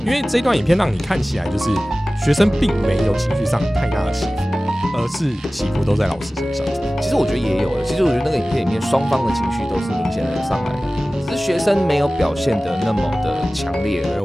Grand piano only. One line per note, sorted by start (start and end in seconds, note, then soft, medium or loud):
0.08 0.50 G#5 medium
0.23 0.66 F3 soft
0.23 0.67 C4 medium
0.23 0.67 D#4 medium
1.45 1.89 F3 medium
1.45 1.90 C4 medium
1.45 1.90 D#4 medium
1.61 1.76 C#6 loud
1.77 1.91 A#5 medium
1.91 2.06 A5 loud
2.06 2.22 G#5 medium
2.22 2.37 F5 loud
2.37 2.52 C#5 medium
2.52 2.68 G#4 medium
2.68 3.12 G#3 medium
2.68 3.12 A#3 soft
2.68 3.12 F4 medium
2.68 2.83 A#4 medium
2.83 2.98 C#5 loud
2.99 3.14 D#5 medium
3.14 3.29 C5 medium
3.30 3.45 C#5 medium
3.46 3.60 D5 medium
3.61 3.76 D#5 medium
3.76 3.91 F5 loud
3.91 4.51 A3 medium
3.91 4.51 C#4 soft
3.91 4.52 D#4 medium
3.91 4.06 D#5 medium
4.06 4.21 F5 medium
4.23 4.37 F#5 medium
4.38 4.52 G#5 medium
4.52 4.66 A3 soft
4.52 4.67 C#4 soft
4.52 4.67 D#4 medium
4.52 4.68 A5 medium
4.68 4.83 A#5 loud
4.83 4.98 B5 loud
4.98 5.41 C6 medium
5.59 5.80 F3 medium
5.59 5.80 C4 medium
5.59 5.81 D#4 medium
6.36 6.62 C#3 medium
6.36 6.62 C#4 medium
6.36 6.62 C#5 medium
6.67 6.80 F3 medium
6.67 6.80 F4 medium
6.67 6.80 G#4 medium
6.82 7.07 C#3 medium
6.82 7.08 C#4 medium
6.82 7.08 C#5 medium
7.13 7.26 F3 medium
7.13 7.26 F4 medium
7.13 7.26 G#4 medium
7.28 7.41 C#3 medium
7.28 7.41 C#4 medium
7.28 7.41 C#5 medium
7.43 7.69 B2 medium
7.43 7.69 B3 medium
7.43 7.69 B4 medium
7.74 7.99 D#3 medium
7.74 7.99 D#4 medium
7.74 8.00 F#4 medium
8.05 8.30 B2 medium
8.05 8.30 B3 medium
8.05 8.31 B4 medium
8.36 8.61 F3 medium
8.36 8.61 F4 medium
8.36 8.61 G#4 medium
8.66 8.79 A#2 medium
8.66 8.79 A#3 medium
8.66 8.79 A#4 medium
8.82 9.07 A#2 medium
8.82 9.08 A#3 medium
8.82 9.08 A#4 medium
9.13 9.26 C#3 medium
9.13 9.26 C#4 medium
9.13 9.26 F4 medium
9.29 9.54 A#2 medium
9.29 9.54 A#3 medium
9.29 9.54 A#4 medium
9.59 9.72 C#3 medium
9.59 9.72 C#4 medium
9.59 9.72 F4 medium
9.76 9.88 A#2 medium
9.76 9.88 A#3 medium
9.76 9.88 A#4 medium
9.90 10.15 A2 medium
9.90 10.16 A3 medium
9.90 10.16 A4 medium
10.21 10.46 C3 medium
10.21 10.46 C4 medium
10.21 10.46 D4 medium
10.51 10.76 B2 medium
10.51 10.77 B3 medium
10.51 10.77 B4 medium
10.82 11.07 D3 medium
10.82 11.07 D4 medium
10.82 11.07 F4 medium
11.13 11.25 C#3 medium
11.13 11.25 C#4 medium
11.13 11.26 C#5 medium
11.28 11.53 C#3 medium
11.28 11.54 C#4 medium
11.28 11.54 C#5 medium
11.59 11.71 E3 medium
11.59 11.72 E4 medium
11.59 11.72 G#4 medium
11.75 12.00 C#3 medium
11.75 12.00 C#4 medium
11.75 12.00 C#5 medium
12.05 12.17 E3 medium
12.05 12.17 E4 medium
12.05 12.18 G#4 medium
12.21 12.33 C#3 medium
12.21 12.33 C#4 medium
12.21 12.33 C#5 medium
12.36 12.61 C#3 medium
12.36 12.61 C#4 medium
12.36 12.61 C#5 medium
12.66 12.91 F#3 medium
12.66 12.92 F#4 medium
12.66 12.92 A#4 medium
12.97 13.22 C3 medium
12.97 13.22 C4 medium
12.97 13.22 C5 medium
13.28 13.53 D#3 medium
13.28 13.53 D#4 medium
13.28 13.53 F#4 medium
13.58 13.71 C#3 medium
13.58 13.71 C#4 medium
13.58 13.71 C#5 medium
13.73 13.98 C#3 medium
13.73 13.99 C#4 medium
13.73 13.99 C#5 medium
14.04 14.17 F3 medium
14.04 14.17 F4 medium
14.04 14.17 G#4 medium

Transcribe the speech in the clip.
因为这段影片让你看起来就是学生并没有情绪上太大的起伏，而是起伏都在老师身上。其实我觉得也有，其实我觉得那个影片里面双方的情绪都是明显的有上来的，嗯，只是学生没有表现的那么的强烈而。